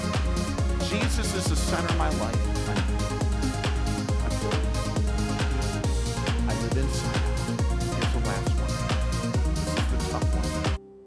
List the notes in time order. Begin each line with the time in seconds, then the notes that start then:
Already playing: C5 D#5
0.03 F2 G#3, closed hi-hat, tambourine
0.14 C#3 F3 G#3 C#4 F4, kick, clap, closed hi-hat, ride, tambourine
0.25 F2 C#3 F3 G#3 F4, closed hi-hat
0.36 F2 G#3, open hi-hat, tambourine
0.47 F1 C#3 F3 G#3 C#4 F4, closed hi-hat, tambourine
0.58 C#3 F3 G#3 F4 C#5, kick, closed hi-hat, ride, tambourine
0.69 F2 C#4 F4, closed hi-hat
0.80 F2 C#3 F3 G#3 C#4 F4, open hi-hat, tambourine
0.91 F2 G#3 C5 D#5, closed hi-hat, tambourine
1.02 C#3 F3 G#3 C#4 F4, kick, clap, closed hi-hat, ride
1.13 F1 C#3 F3 G#3 C#4 F4, closed hi-hat
1.24 F2 G#3 F4 C#5, open hi-hat, tambourine
1.35 F2 C#3 F3 G#3 C#4 F4, closed hi-hat, tambourine
1.46 C#3 F3 G#3 C#4 F4, kick, closed hi-hat, ride, tambourine
1.57 F2 F4 C5 D#5, closed hi-hat
1.68 F2 C#3 F3 G#3 C#4 F4, open hi-hat, tambourine
1.78 F2 G#3, closed hi-hat, tambourine
1.89 C#3 F3 G#3 C#4 F4, kick, clap, closed hi-hat, ride, tambourine
2.00 F2 C#3 F3 G#3 F4, closed hi-hat
2.11 F2 G#3, open hi-hat, tambourine
2.22 F1 C#3 F3 G#3 C#4 F4, closed hi-hat, tambourine
2.33 C3 D#3 G#3 D#4 C5 D#5, kick, closed hi-hat, ride, tambourine
2.44 G#1 D#4 G#4, closed hi-hat
2.55 G#1 C3 D#3 G#3 C4 D#4 G#4, open hi-hat, tambourine
2.66 G#1 G#3 G#4 F5, closed hi-hat, tambourine
2.77 C3 D#3 G#3 C4 D#4 G#4, kick, clap, closed hi-hat, ride, tambourine
2.88 G#2 C3 D#3 G#3 D#4 G#4, closed hi-hat
2.99 G#1 G#3 C5 D#5, open hi-hat, tambourine
3.10 G#1 C3 D#3 G#3 C4 D#4 G#4, closed hi-hat, tambourine
3.21 C3 D#3 G#3 D#4 G#4, kick, closed hi-hat, ride, tambourine
3.32 G#1 D#4 G#4 F5, closed hi-hat
3.42 G#1 C3 D#3 G#3 C4 D#4, open hi-hat, tambourine
3.54 G#1 G#3, closed hi-hat, tambourine
3.65 C3 D#3 G#3 C4 D#4, kick, clap, closed hi-hat, ride, tambourine
3.76 G#1 C3 D#3 G#3 D#4, closed hi-hat
3.86 G#1 G#3, open hi-hat, tambourine
3.97 G#2 C3 D#3 G#3 C4 D#4, closed hi-hat, tambourine
4.08 C3 D#3 G#3 D#4 G#4 C5, kick, closed hi-hat, ride, tambourine
4.19 G#1 D#4, closed hi-hat
4.30 G#1 C3 D#3 G#3 C4 D#4, open hi-hat, tambourine
4.41 G#1 G#3 G#4 C5, closed hi-hat, tambourine
4.52 C3 D#3 G#3 C4 D#4, kick, clap, closed hi-hat, ride, tambourine
4.63 G#2 C3 D#3 G#3 D#4, closed hi-hat
4.74 G#1 G#3 C5 D#5, open hi-hat, tambourine
4.85 G#1 C3 D#3 G#3 C4 D#4, closed hi-hat, tambourine
4.96 C3 D#3 G#3 D#4, kick, closed hi-hat, ride, tambourine
5.07 G#1 D#4 G#4 F5, closed hi-hat
5.18 G#1 C3 D#3 G#3 D#4, open hi-hat, tambourine
5.29 G#1 C4, closed hi-hat, tambourine
5.40 C3 D#3 G#3 C4 D#4, kick, clap, closed hi-hat, ride
5.51 G#1 C3 D#3 G#3 C4 D#4, closed hi-hat
5.62 G#1 G#3, open hi-hat, tambourine
5.73 G#1 C3 D#3 G#3 D#4, closed hi-hat, tambourine
5.84 C#3 F3 A#3 C#4 F4 A#4, kick, closed hi-hat, ride, tambourine, crash
5.95 A#1 A#3, closed hi-hat
6.06 A#1 C#3 F3 A#3 F4, open hi-hat, tambourine
6.17 A#1 G#4 C5, closed hi-hat, tambourine
6.27 C#3 F3 A#3 F4, kick, clap, closed hi-hat, ride, tambourine
6.39 A#2 C#3 F3 A#3 F4, closed hi-hat
6.50 A#1 C#4 A#4, open hi-hat, tambourine
6.60 A#1 C#3 F3 A#3 F4, closed hi-hat, tambourine
6.71 C#3 F3 A#3 F4, kick, closed hi-hat, ride, tambourine
6.82 A#1 G#4 C5, closed hi-hat
6.93 A#1 C#3 F3 A#3 F4, open hi-hat, tambourine
7.04 A#1, closed hi-hat, tambourine
7.15 C#3 F3 A#3 F4, kick, clap, closed hi-hat, ride, tambourine
7.26 A#1 C#3 F3 A#3 F4, closed hi-hat
7.37 A#1, open hi-hat, tambourine
7.47 A#2 C#3 F3 A#3 F4, closed hi-hat, tambourine
7.59 C#3 F3 A#3 F4 A#4 C#5, kick, closed hi-hat, ride, tambourine
7.70 A#1 F4, closed hi-hat
7.80 A#1 C#3 F3 A#3 F4, open hi-hat, tambourine
7.92 A#1 C5 D#5, closed hi-hat, tambourine
8.03 C#3 F3 A#3 F4, kick, clap, closed hi-hat, ride, tambourine
8.14 A#2 C#3 F3 A#3 F4, closed hi-hat
8.25 A#1 A#4 C#5, open hi-hat, tambourine
8.36 A#1 C#3 F3 A#3 F4, closed hi-hat, tambourine
8.47 C#3 F3 A#3 F4, kick, closed hi-hat, ride, tambourine
8.57 A#1 C5 D#5, closed hi-hat
8.68 A#1 C#3 F3 A#3 F4, open hi-hat, tambourine
8.79 A#1, closed hi-hat, tambourine
8.90 C#3 F3 A#3 F4, kick, clap, closed hi-hat, ride, tambourine
9.01 A#1 C#3 F3 A#3 F4, closed hi-hat
9.12 A#1, open hi-hat, tambourine
9.23 A#2 C#3 F3 A#3 F4, closed hi-hat, tambourine
9.33 D#3 F#3 A#3 F#4 A#4, kick, closed hi-hat, ride, tambourine
9.45 D#2 D#4, closed hi-hat
9.56 D#2 D#3 F#3 A#3 D#4 F#4, open hi-hat, tambourine
9.67 D#2 D#4 C5, closed hi-hat, tambourine
9.78 D#3 F#3 A#3 D#4 F#4, kick, clap, closed hi-hat, ride
9.89 D#1 D#3 F#3 A#3 D#4 F#4, closed hi-hat
10.00 D#2 F#4 A#4, open hi-hat, tambourine
10.11 D#2 D#3 F#3 A#3 D#4 F#4, closed hi-hat, tambourine
10.21 D#3 F#3 A#3 D#4 F#4, kick, closed hi-hat, ride, tambourine
10.33 D#2 D#4 C5, closed hi-hat
10.43 D#2 D#3 F#3 A#3 F#4, open hi-hat, tambourine
10.54 D#2, closed hi-hat, tambourine
10.65 D#3 F#3 A#3 F#4, kick, clap, closed hi-hat, ride